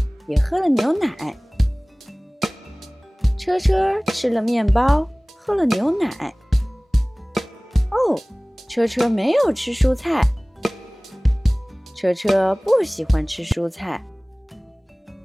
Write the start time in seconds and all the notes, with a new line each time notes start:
0.36 kick, closed hi-hat
0.77 cross-stick, closed hi-hat
1.19 closed hi-hat
1.60 kick, closed hi-hat
2.01 closed hi-hat
2.42 cross-stick, closed hi-hat
2.82 closed hi-hat
3.24 kick, closed hi-hat
3.65 kick, closed hi-hat
4.06 cross-stick, closed hi-hat
4.48 closed hi-hat
4.68 kick
4.88 kick, closed hi-hat
5.29 closed hi-hat
5.70 cross-stick, closed hi-hat
6.11 closed hi-hat
6.53 kick, closed hi-hat
6.94 kick, closed hi-hat
7.35 cross-stick, closed hi-hat
7.76 kick, closed hi-hat
8.17 closed hi-hat
8.58 closed hi-hat
8.99 cross-stick, closed hi-hat
9.40 closed hi-hat
9.81 kick, closed hi-hat
10.22 kick, closed hi-hat
10.63 cross-stick, closed hi-hat
11.04 closed hi-hat
11.25 kick
11.46 kick, closed hi-hat
11.86 closed hi-hat
12.28 cross-stick, closed hi-hat
12.68 closed hi-hat
13.10 kick, closed hi-hat